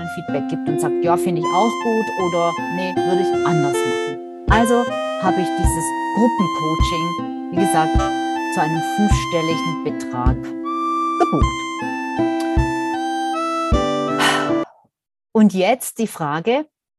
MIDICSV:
0, 0, Header, 1, 4, 480
1, 0, Start_track
1, 0, Key_signature, 0, "major"
1, 0, Tempo, 769231
1, 2805, Time_signature, 12, 3, 24, 8
1, 9132, End_track
2, 0, Start_track
2, 0, Title_t, "Harmonica"
2, 0, Program_c, 0, 22
2, 0, Note_on_c, 0, 77, 97
2, 388, Note_off_c, 0, 77, 0
2, 898, Note_on_c, 0, 84, 98
2, 1142, Note_on_c, 0, 81, 99
2, 1151, Note_off_c, 0, 84, 0
2, 1379, Note_on_c, 0, 84, 85
2, 1388, Note_off_c, 0, 81, 0
2, 1614, Note_on_c, 0, 81, 82
2, 1624, Note_off_c, 0, 84, 0
2, 1843, Note_off_c, 0, 81, 0
2, 1846, Note_on_c, 0, 79, 85
2, 2087, Note_on_c, 0, 77, 85
2, 2096, Note_off_c, 0, 79, 0
2, 2319, Note_off_c, 0, 77, 0
2, 2332, Note_on_c, 0, 69, 102
2, 2562, Note_off_c, 0, 69, 0
2, 2815, Note_on_c, 0, 65, 70
2, 2815, Note_on_c, 0, 69, 70
2, 2815, Note_on_c, 0, 72, 100
2, 2853, Note_off_c, 0, 65, 0
2, 2859, Note_off_c, 0, 69, 0
2, 3043, Note_off_c, 0, 72, 0
2, 3057, Note_on_c, 0, 75, 94
2, 3303, Note_on_c, 0, 79, 88
2, 3312, Note_off_c, 0, 75, 0
2, 3538, Note_on_c, 0, 82, 93
2, 3547, Note_off_c, 0, 79, 0
2, 3996, Note_on_c, 0, 84, 99
2, 4006, Note_off_c, 0, 82, 0
2, 4233, Note_off_c, 0, 84, 0
2, 4241, Note_on_c, 0, 84, 104
2, 4476, Note_off_c, 0, 84, 0
2, 4735, Note_on_c, 0, 79, 99
2, 4963, Note_off_c, 0, 79, 0
2, 4983, Note_on_c, 0, 74, 66
2, 4983, Note_on_c, 0, 76, 66
2, 4983, Note_on_c, 0, 79, 94
2, 5028, Note_off_c, 0, 76, 0
2, 5038, Note_off_c, 0, 74, 0
2, 5224, Note_on_c, 0, 81, 99
2, 5234, Note_off_c, 0, 79, 0
2, 5468, Note_on_c, 0, 79, 91
2, 5478, Note_off_c, 0, 81, 0
2, 5697, Note_on_c, 0, 84, 108
2, 5706, Note_off_c, 0, 79, 0
2, 6157, Note_off_c, 0, 84, 0
2, 6648, Note_on_c, 0, 86, 102
2, 7112, Note_off_c, 0, 86, 0
2, 7130, Note_on_c, 0, 84, 103
2, 7369, Note_on_c, 0, 81, 84
2, 7378, Note_off_c, 0, 84, 0
2, 7608, Note_on_c, 0, 79, 81
2, 7617, Note_off_c, 0, 81, 0
2, 7839, Note_off_c, 0, 79, 0
2, 7846, Note_on_c, 0, 81, 95
2, 8087, Note_on_c, 0, 79, 94
2, 8096, Note_off_c, 0, 81, 0
2, 8328, Note_on_c, 0, 76, 90
2, 8338, Note_off_c, 0, 79, 0
2, 8560, Note_off_c, 0, 76, 0
2, 8568, Note_on_c, 0, 74, 100
2, 8794, Note_on_c, 0, 76, 79
2, 8803, Note_off_c, 0, 74, 0
2, 9046, Note_on_c, 0, 74, 80
2, 9055, Note_off_c, 0, 76, 0
2, 9132, Note_off_c, 0, 74, 0
2, 9132, End_track
3, 0, Start_track
3, 0, Title_t, "Steel-string acoustic guitar"
3, 0, Program_c, 1, 25
3, 0, Note_on_c, 1, 41, 81
3, 0, Note_on_c, 1, 60, 50
3, 174, Note_off_c, 1, 60, 0
3, 176, Note_on_c, 1, 60, 57
3, 359, Note_off_c, 1, 41, 0
3, 419, Note_on_c, 1, 65, 59
3, 650, Note_on_c, 1, 41, 59
3, 1080, Note_off_c, 1, 41, 0
3, 1369, Note_on_c, 1, 41, 75
3, 1607, Note_off_c, 1, 60, 0
3, 1609, Note_on_c, 1, 60, 60
3, 1799, Note_off_c, 1, 41, 0
3, 1843, Note_off_c, 1, 65, 0
3, 1850, Note_on_c, 1, 65, 72
3, 2080, Note_on_c, 1, 41, 72
3, 2514, Note_off_c, 1, 41, 0
3, 2779, Note_off_c, 1, 65, 0
3, 2793, Note_on_c, 1, 48, 77
3, 3036, Note_off_c, 1, 60, 0
3, 3038, Note_on_c, 1, 60, 59
3, 3231, Note_off_c, 1, 48, 0
3, 3284, Note_on_c, 1, 64, 59
3, 3516, Note_on_c, 1, 48, 67
3, 3952, Note_off_c, 1, 48, 0
3, 4236, Note_on_c, 1, 48, 71
3, 4474, Note_off_c, 1, 60, 0
3, 4482, Note_on_c, 1, 60, 62
3, 4673, Note_off_c, 1, 48, 0
3, 4714, Note_off_c, 1, 64, 0
3, 4721, Note_on_c, 1, 64, 68
3, 4954, Note_on_c, 1, 48, 69
3, 5392, Note_off_c, 1, 48, 0
3, 5655, Note_off_c, 1, 60, 0
3, 5682, Note_on_c, 1, 48, 80
3, 5929, Note_on_c, 1, 60, 58
3, 6116, Note_off_c, 1, 48, 0
3, 6163, Note_off_c, 1, 64, 0
3, 6172, Note_on_c, 1, 64, 58
3, 6415, Note_on_c, 1, 48, 68
3, 6842, Note_off_c, 1, 48, 0
3, 7120, Note_on_c, 1, 48, 70
3, 7366, Note_off_c, 1, 60, 0
3, 7373, Note_on_c, 1, 60, 58
3, 7555, Note_off_c, 1, 48, 0
3, 7596, Note_off_c, 1, 64, 0
3, 7604, Note_on_c, 1, 64, 77
3, 7841, Note_on_c, 1, 48, 65
3, 8275, Note_off_c, 1, 48, 0
3, 8540, Note_off_c, 1, 60, 0
3, 8560, Note_on_c, 1, 43, 81
3, 8564, Note_off_c, 1, 64, 0
3, 8564, Note_on_c, 1, 50, 63
3, 8567, Note_on_c, 1, 59, 62
3, 8569, Note_on_c, 1, 62, 68
3, 8577, Note_on_c, 1, 67, 71
3, 8791, Note_off_c, 1, 62, 0
3, 8799, Note_on_c, 1, 62, 57
3, 8995, Note_off_c, 1, 43, 0
3, 9039, Note_off_c, 1, 67, 0
3, 9041, Note_on_c, 1, 64, 62
3, 9132, Note_off_c, 1, 50, 0
3, 9132, Note_off_c, 1, 59, 0
3, 9132, Note_off_c, 1, 62, 0
3, 9132, Note_off_c, 1, 64, 0
3, 9132, End_track
4, 0, Start_track
4, 0, Title_t, "Drums"
4, 2800, Note_on_c, 9, 36, 63
4, 2862, Note_off_c, 9, 36, 0
4, 3521, Note_on_c, 9, 36, 69
4, 3583, Note_off_c, 9, 36, 0
4, 4243, Note_on_c, 9, 36, 65
4, 4305, Note_off_c, 9, 36, 0
4, 4962, Note_on_c, 9, 36, 66
4, 5025, Note_off_c, 9, 36, 0
4, 5684, Note_on_c, 9, 36, 67
4, 5747, Note_off_c, 9, 36, 0
4, 6404, Note_on_c, 9, 36, 71
4, 6466, Note_off_c, 9, 36, 0
4, 7123, Note_on_c, 9, 36, 67
4, 7185, Note_off_c, 9, 36, 0
4, 7843, Note_on_c, 9, 36, 68
4, 7905, Note_off_c, 9, 36, 0
4, 8561, Note_on_c, 9, 36, 65
4, 8623, Note_off_c, 9, 36, 0
4, 9132, End_track
0, 0, End_of_file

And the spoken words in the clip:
ein Feedback gibt und sagt, ja, finde ich auch gut oder nee, würde ich anders machen. Also habe ich dieses Gruppencoaching, wie gesagt, zu einem fünfstelligen Betrag gebucht. Und jetzt die Frage,